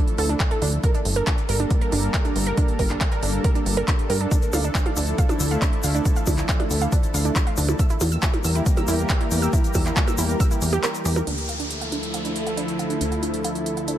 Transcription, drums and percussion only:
0.08 closed hi-hat
0.18 open hi-hat
0.29 closed hi-hat
0.40 kick, clap, closed hi-hat
0.51 closed hi-hat
0.62 open hi-hat
0.73 closed hi-hat
0.84 kick, closed hi-hat
0.94 closed hi-hat
1.05 open hi-hat
1.16 closed hi-hat
1.27 kick, clap, closed hi-hat
1.38 closed hi-hat
1.49 open hi-hat
1.60 closed hi-hat
1.70 kick, closed hi-hat
1.81 closed hi-hat
1.92 open hi-hat
2.03 closed hi-hat
2.14 kick, clap, closed hi-hat
2.25 closed hi-hat
2.36 open hi-hat
2.47 closed hi-hat
2.57 kick, closed hi-hat
2.68 closed hi-hat
2.79 kick, open hi-hat
2.90 clap, closed hi-hat
3.01 kick, clap, closed hi-hat
3.12 closed hi-hat
3.23 open hi-hat
3.33 closed hi-hat
3.44 kick, closed hi-hat
3.55 closed hi-hat
3.66 open hi-hat
3.77 closed hi-hat
3.88 kick, clap, closed hi-hat
3.99 closed hi-hat
4.10 open hi-hat
4.21 closed hi-hat
4.31 kick, closed hi-hat, shaker
4.42 closed hi-hat, shaker
4.53 open hi-hat, percussion blips, shaker
4.64 closed hi-hat, shaker
4.75 kick, clap, closed hi-hat, shaker
4.86 closed hi-hat, percussion blips
4.96 open hi-hat, shaker
5.07 closed hi-hat, shaker
5.18 kick, closed hi-hat, shaker
5.29 closed hi-hat, percussion blips, shaker
5.40 open hi-hat, shaker
5.51 closed hi-hat, shaker
5.62 kick, clap, closed hi-hat, shaker
5.73 closed hi-hat
5.83 open hi-hat, shaker
5.95 closed hi-hat, shaker
6.05 kick, closed hi-hat, shaker
6.16 closed hi-hat, shaker
6.26 kick, open hi-hat, percussion blips, shaker
6.38 clap, closed hi-hat, shaker
6.49 kick, clap, closed hi-hat, shaker
6.60 closed hi-hat, percussion blips
6.71 open hi-hat, shaker
6.81 closed hi-hat, shaker
6.92 kick, closed hi-hat, shaker
7.03 closed hi-hat, shaker
7.14 open hi-hat, shaker
7.25 closed hi-hat, shaker
7.35 kick, clap, closed hi-hat, shaker
7.47 closed hi-hat
7.57 open hi-hat, shaker
7.68 percussion blips, shaker
7.79 kick, closed hi-hat, shaker
7.90 closed hi-hat, shaker
8.01 open hi-hat, percussion blips, shaker
8.11 closed hi-hat, shaker
8.23 kick, clap, closed hi-hat, shaker
8.34 closed hi-hat, percussion blips
8.44 open hi-hat, shaker
8.55 closed hi-hat, shaker
8.66 kick, closed hi-hat, shaker
8.77 closed hi-hat, percussion blips, shaker
8.88 open hi-hat, shaker
8.99 closed hi-hat, shaker
9.09 kick, clap, closed hi-hat, shaker
9.21 closed hi-hat
9.31 open hi-hat, shaker
9.42 closed hi-hat, shaker
9.53 kick, closed hi-hat, shaker
9.64 closed hi-hat, shaker
9.74 kick, open hi-hat, percussion blips, shaker
9.86 clap, closed hi-hat, shaker
9.97 kick, clap, closed hi-hat, shaker
10.08 closed hi-hat, percussion blips, shaker
10.18 open hi-hat, shaker
10.29 closed hi-hat, shaker
10.40 kick, closed hi-hat, shaker
10.51 closed hi-hat, shaker
10.61 open hi-hat, shaker
10.73 closed hi-hat, shaker
10.84 clap, closed hi-hat, shaker
10.95 closed hi-hat, shaker
11.05 open hi-hat, shaker
11.16 closed hi-hat, percussion blips, shaker
11.27 closed hi-hat
11.38 closed hi-hat
11.49 closed hi-hat
11.60 closed hi-hat
11.71 closed hi-hat
11.81 closed hi-hat
11.92 closed hi-hat
12.03 closed hi-hat
12.14 closed hi-hat
12.25 closed hi-hat
12.36 closed hi-hat
12.47 closed hi-hat
12.57 closed hi-hat
12.68 closed hi-hat
12.79 closed hi-hat
12.90 closed hi-hat
13.01 closed hi-hat
13.12 closed hi-hat
13.23 closed hi-hat
13.34 closed hi-hat
13.44 closed hi-hat
13.55 closed hi-hat
13.66 closed hi-hat
13.77 closed hi-hat
13.88 closed hi-hat

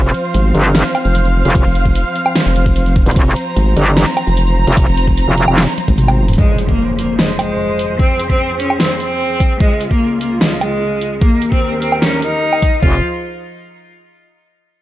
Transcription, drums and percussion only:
0.14 closed hi-hat
0.34 closed hi-hat, crash
0.55 closed hi-hat
0.75 snare, closed hi-hat, crash
0.95 closed hi-hat, low woodblock
1.05 closed hi-hat
1.15 closed hi-hat, crash
1.25 closed hi-hat
1.45 closed hi-hat
1.50 closed hi-hat
1.55 kick, closed hi-hat, crash
1.75 closed hi-hat
1.85 kick
1.95 closed hi-hat, crash
2.16 closed hi-hat
2.26 low woodblock
2.36 snare, closed hi-hat, crash
2.56 closed hi-hat
2.66 kick, closed hi-hat
2.76 closed hi-hat, crash
2.86 closed hi-hat
2.96 kick
3.06 closed hi-hat
3.11 closed hi-hat
3.16 kick, closed hi-hat, crash
3.36 closed hi-hat
3.56 closed hi-hat, crash
3.77 closed hi-hat
3.97 snare, closed hi-hat, crash
4.17 closed hi-hat, low woodblock
4.27 closed hi-hat
4.37 closed hi-hat, crash
4.47 closed hi-hat
4.67 closed hi-hat
4.72 closed hi-hat
4.77 kick, closed hi-hat, crash
4.97 closed hi-hat
5.08 kick
5.18 closed hi-hat, crash
5.38 closed hi-hat
5.48 low woodblock
5.58 snare, closed hi-hat, crash
5.78 closed hi-hat, high tom
5.88 kick, closed hi-hat, high tom
5.98 closed hi-hat, mid tom, crash
6.08 closed hi-hat, mid tom, low woodblock
6.28 closed hi-hat, mid tom
6.33 closed hi-hat
6.38 kick
6.58 closed hi-hat
6.69 kick
6.99 closed hi-hat
7.19 snare
7.39 closed hi-hat, low woodblock
7.79 closed hi-hat
7.99 kick
8.20 closed hi-hat
8.30 kick
8.60 closed hi-hat
8.70 low woodblock
8.80 snare
9.00 closed hi-hat
9.40 kick, closed hi-hat
9.60 kick
9.81 closed hi-hat
9.91 kick
10.21 closed hi-hat
10.41 snare
10.61 closed hi-hat, low woodblock
11.01 closed hi-hat
11.22 kick
11.42 closed hi-hat
11.52 kick
11.82 closed hi-hat
11.92 low woodblock
12.02 snare
12.22 closed hi-hat
12.53 low woodblock
12.62 kick, closed hi-hat
12.83 kick, floor tom

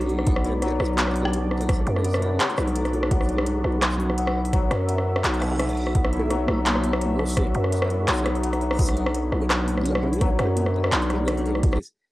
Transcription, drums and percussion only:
0.01 open hi-hat
0.09 open hi-hat
0.19 cross-stick
0.27 kick, closed hi-hat
0.36 cross-stick
0.45 closed hi-hat
0.62 cross-stick, closed hi-hat
0.80 cross-stick
0.98 clap, closed hi-hat
1.08 cross-stick
1.16 open hi-hat
1.25 cross-stick
1.33 closed hi-hat
1.51 cross-stick
1.61 open hi-hat
1.69 kick, cross-stick, closed hi-hat
1.87 closed hi-hat
1.96 cross-stick
2.04 closed hi-hat
2.14 cross-stick
2.22 closed hi-hat
2.40 cross-stick, clap, closed hi-hat
2.50 open hi-hat
2.58 cross-stick, closed hi-hat
2.67 open hi-hat
2.76 closed hi-hat
2.85 cross-stick, open hi-hat
2.93 open hi-hat
3.03 cross-stick
3.11 kick, closed hi-hat
3.21 cross-stick
3.29 closed hi-hat
3.38 cross-stick
3.46 closed hi-hat
3.64 cross-stick
3.82 cross-stick, clap, closed hi-hat
4.00 open hi-hat
4.10 cross-stick
4.18 closed hi-hat
4.27 cross-stick
4.45 open hi-hat
4.53 kick, cross-stick, closed hi-hat
4.71 cross-stick, closed hi-hat
4.89 closed hi-hat
4.98 cross-stick
5.16 cross-stick
5.24 clap, closed hi-hat
5.34 open hi-hat
5.42 cross-stick, closed hi-hat
5.59 cross-stick, closed hi-hat
5.69 open hi-hat
5.77 open hi-hat
5.87 cross-stick
5.95 kick, closed hi-hat
6.05 cross-stick
6.13 closed hi-hat
6.30 cross-stick, closed hi-hat
6.48 cross-stick
6.66 clap, closed hi-hat
6.75 cross-stick
6.84 open hi-hat
6.93 cross-stick
7.01 closed hi-hat
7.19 cross-stick
7.29 open hi-hat
7.37 kick, cross-stick, closed hi-hat
7.55 closed hi-hat
7.64 cross-stick
7.72 closed hi-hat
7.82 cross-stick
7.90 closed hi-hat
8.08 cross-stick, clap, closed hi-hat
8.18 open hi-hat
8.26 cross-stick, closed hi-hat
8.35 open hi-hat
8.43 closed hi-hat
8.53 cross-stick, open hi-hat
8.61 open hi-hat
8.71 cross-stick
8.79 kick, closed hi-hat
8.89 cross-stick
8.97 closed hi-hat
9.07 cross-stick
9.15 closed hi-hat
9.32 cross-stick
9.50 cross-stick, clap, closed hi-hat
9.68 open hi-hat
9.78 cross-stick
9.86 closed hi-hat
9.95 cross-stick
10.13 open hi-hat
10.21 kick, cross-stick, closed hi-hat
10.39 cross-stick, closed hi-hat
10.57 closed hi-hat
10.66 cross-stick
10.84 cross-stick
10.92 clap, closed hi-hat
11.02 open hi-hat
11.10 cross-stick, closed hi-hat
11.28 cross-stick, closed hi-hat
11.37 open hi-hat
11.46 open hi-hat
11.55 cross-stick
11.63 kick, closed hi-hat
11.73 cross-stick

